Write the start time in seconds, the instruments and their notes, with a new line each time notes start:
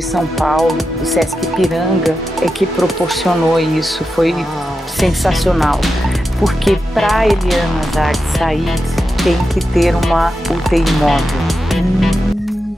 Already playing: supersaw synth E2 B2 B3 E4 B4, ambient pad E4 B4 E5, riser
0.38 kick, closed hi-hat
0.59 closed hi-hat
0.70 closed hi-hat, low woodblock
0.80 kick, closed hi-hat
1.12 closed hi-hat
1.22 kick, closed hi-hat
1.33 low woodblock
1.43 open hi-hat
1.54 low woodblock
1.64 supersaw synth A4, kick, closed hi-hat
2.06 kick, closed hi-hat
2.27 closed hi-hat
2.37 closed hi-hat, low woodblock
2.48 kick, closed hi-hat, low woodblock
2.79 closed hi-hat
2.90 kick, closed hi-hat
3.11 open hi-hat, low woodblock
4.58 high tom
4.68 high tom
4.89 mid tom
4.99 wobble bass E1, supersaw synth E3 B3 E4, distorted electric guitar E4 B4 E5, kick, closed hi-hat, crash, sub drop
5.31 distorted electric guitar E4 B4 E5
5.41 closed hi-hat
5.62 detuned saw bass B1, kick, closed hi-hat
5.73 closed hi-hat
5.83 snare, clap, closed hi-hat
6.04 wobble bass B1, low woodblock
6.15 kick, closed hi-hat
6.25 closed hi-hat
6.46 open hi-hat
6.67 distorted electric guitar E4 B4 E5, kick, closed hi-hat
6.99 distorted electric guitar E4 B4 E5
7.09 detuned saw bass F1, closed hi-hat
7.30 kick, closed hi-hat, low woodblock
7.41 closed hi-hat
7.51 detuned saw bass E1, snare, clap, closed hi-hat
7.83 snare, closed hi-hat
7.93 wobble bass E1, closed hi-hat
8.04 detuned saw bass D2
8.14 kick, open hi-hat
8.35 wobble bass E1, distorted electric guitar E4 B4 E5, supersaw synth A4, kick, closed hi-hat
8.67 distorted electric guitar E4 B4 E5
8.77 closed hi-hat
8.98 detuned saw bass B1, kick, closed hi-hat
9.09 closed hi-hat
9.19 snare, clap, closed hi-hat
9.40 wobble bass B1, low woodblock
9.51 kick, closed hi-hat
9.61 closed hi-hat
9.82 open hi-hat
10.03 distorted electric guitar E4 B4 E5, kick, closed hi-hat
10.45 detuned saw bass F1, closed hi-hat
10.66 kick, closed hi-hat, low woodblock
10.77 closed hi-hat
10.87 detuned saw bass E1, snare, clap, closed hi-hat
11.08 detuned saw bass E1, distorted electric guitar E4 B4 E5
11.19 snare, closed hi-hat
11.29 closed hi-hat
11.40 detuned saw bass E2
11.50 kick, open hi-hat
11.71 wobble bass E1, supersaw synth E4, distorted electric guitar E4 B4 E5, kick, closed hi-hat
12.02 distorted electric guitar E4 B4 E5
12.13 closed hi-hat